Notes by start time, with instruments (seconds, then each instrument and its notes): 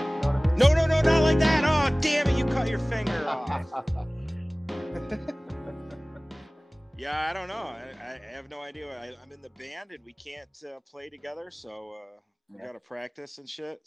Already playing: electric grand piano F3 G#3 C4 D#4 G#4
0.23 fretless electric bass C2, closed hi-hat
0.45 kick
0.63 fretless electric bass F1, kick, closed hi-hat
1.03 fretless electric bass C2, electric grand piano F3 G#3 C4 D#4 G#4, closed hi-hat
1.26 closed hi-hat
1.45 snare, closed hi-hat
1.66 fretless electric bass F1
1.85 fretless electric bass F1, closed hi-hat
2.24 fretless electric bass A#1, electric grand piano F3 A#3 C4 C#4 G#4, kick, closed hi-hat
2.48 snare
2.66 closed hi-hat
3.07 snare, closed hi-hat
3.47 fretless electric bass F2, closed hi-hat
3.88 fretless electric bass A#1, kick, closed hi-hat
4.28 fretless electric bass F2, closed hi-hat
4.50 closed hi-hat
4.69 electric grand piano F3 C4 C#4 D#4 G#4, snare, closed hi-hat
4.91 fretless electric bass A#1
5.09 fretless electric bass C#2, closed hi-hat
5.49 fretless electric bass C#2, electric grand piano F3 C4 C#4 D#4 G#4, kick, closed hi-hat
5.91 closed hi-hat
6.31 snare, closed hi-hat
6.72 fretless electric bass G#1, closed hi-hat
6.93 kick
7.12 fretless electric bass C#2, kick, closed hi-hat
7.51 fretless electric bass G#1, electric grand piano F3 C4 C#4 D#4 G#4, closed hi-hat
7.75 closed hi-hat
7.93 snare, closed hi-hat
8.15 fretless electric bass C#2
8.34 fretless electric bass C#2, closed hi-hat
8.73 fretless electric bass F#1, electric grand piano F#3 A#3 C#4 D#4 G#4, kick, closed hi-hat
8.97 snare
9.15 closed hi-hat
9.56 snare, closed hi-hat
9.96 fretless electric bass C#2, closed hi-hat
10.18 kick
10.37 fretless electric bass C#2, kick, closed hi-hat
10.77 closed hi-hat
10.99 fretless electric bass F#1, closed hi-hat
11.17 electric grand piano F#3 A#3 C#4 D#4 G#4, snare, closed hi-hat
11.58 kick, closed hi-hat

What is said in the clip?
You know what I mean? No, no, no, not like that. Oh, damn it! You cut your finger off. yeah, I don't know. I, I have no idea. I, I'm in the band and we can't uh, play together, so uh, we Yeah. got to practice and shit.